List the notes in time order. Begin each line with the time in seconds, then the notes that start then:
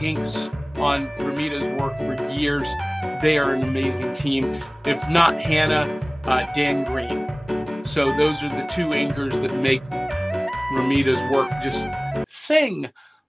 Already playing: A1
0.15 F#3 A3 D4 F#4, darbuka tek
0.25 darbuka tek
0.33 F#3 A3 D4 F#4, darbuka tek
0.45 darbuka tek
0.53 D2, darbuka dum
0.75 F#3 A3 D4 F#4 E5, darbuka tek
0.95 A1 D5, darbuka tek
1.08 darbuka tek
1.17 F#3 A3 D4 F#4 C#5, darbuka tek
1.29 darbuka tek
1.36 D2 D5, darbuka tek
1.49 darbuka tek
1.59 F#3 A3 D4 F#4, darbuka tek
1.79 A1 E5, darbuka dum
1.99 F#3 A3 D4 F#4
2.08 darbuka tek
2.17 F#3 A3 D4 F#4, darbuka tek
2.28 darbuka tek
2.36 B1, darbuka dum
2.59 F#3 B3 D4 F#4 A5, darbuka tek
2.78 F#2 G5, darbuka tek
2.91 darbuka tek
3.01 F#3 B3 D4 F#4 F#5, darbuka tek
3.11 darbuka tek
3.20 B1 E5, darbuka tek
3.32 darbuka tek
3.42 F#3 B3 D4 F#4, darbuka tek
3.62 F#2 D5, darbuka dum
3.82 F#3 B3 D4 F#4, darbuka tek
3.92 darbuka tek
4.01 F#3 B3 D4 F#4, darbuka tek
4.10 darbuka tek
4.19 D2, darbuka dum
4.31 darbuka tek
4.41 F#3 A3 D4 F#4, darbuka tek
4.61 A1, darbuka tek
4.74 darbuka tek
4.84 F#3 A3 D4 F#4 E5, darbuka tek
4.95 F#5
5.02 D2, darbuka tek, darbuka dum
5.14 darbuka tek
5.25 F#3 A3 D4 F#4 E5, darbuka tek
5.36 darbuka tek
5.45 A1 D5, darbuka dum
5.54 darbuka tek
5.65 F#3 A3 D4 F#4, darbuka tek
5.75 darbuka tek
5.83 F#3 A3 D4 F#4, darbuka tek
5.92 darbuka tek
6.01 D2, darbuka dum
6.24 F#3 A3 D4 F#4, darbuka tek
6.30 G5
6.42 A1, darbuka tek
6.47 F#5
6.55 darbuka tek
6.66 F#3 A3 D4 F#4, darbuka tek
6.71 E5
6.76 darbuka tek
6.86 D2 F#5, darbuka tek
6.94 E5, darbuka tek
7.03 F#5
7.09 F#3 A3 D4 F#4, darbuka tek
7.29 A1, darbuka dum
7.48 F#3 A3 D4 F#4, darbuka tek
7.59 darbuka tek
7.66 F#3 A3 D4 F#4, darbuka tek
7.85 D2, darbuka dum
8.06 F#3 A3 D4 A5, darbuka tek
8.11 F#4
8.25 A1 G5, darbuka tek
8.39 darbuka tek
8.50 F#3 A3 D4 F#4 F#5, darbuka tek
8.60 darbuka tek
8.69 D2 E5, darbuka tek
8.81 darbuka tek
8.91 F#3 A3 D4 F#4, darbuka tek
9.10 A1, darbuka dum
9.31 F#3 A3 D4 F#4, darbuka tek
9.40 darbuka tek
9.49 F#3 A3 D4 F#4, darbuka tek
9.58 darbuka tek
9.67 B1, darbuka dum
9.91 F#3 B3 D4 F#4 F#5, darbuka tek
10.09 F#2 D5, darbuka tek
10.23 darbuka tek
10.30 F#3 B3 D4 E5, darbuka tek
10.34 F#4
10.49 B5
10.53 B1, darbuka tek
10.66 darbuka tek
10.75 F#3 B3 D4 F#4, darbuka tek
10.94 F#2, darbuka dum
11.14 F#3 B3 D4 F#4 A5, darbuka tek
11.26 darbuka tek
11.32 F#3 B3 D4 F#4 G5, darbuka tek
11.43 darbuka tek
11.48 F#1 F#5, darbuka dum
11.71 F#3 A3 C#4 F#4 G5
11.75 darbuka tek
11.85 F#5, darbuka tek
11.93 C#2, darbuka tek
12.05 darbuka tek
12.11 F#3 A3 C#4 E5
12.16 F#4, darbuka tek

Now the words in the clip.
inks on Romita's work for years. They are an amazing team. If not Hanna, uh, Dan Green. So those are the two inkers that make Romita's work just sing.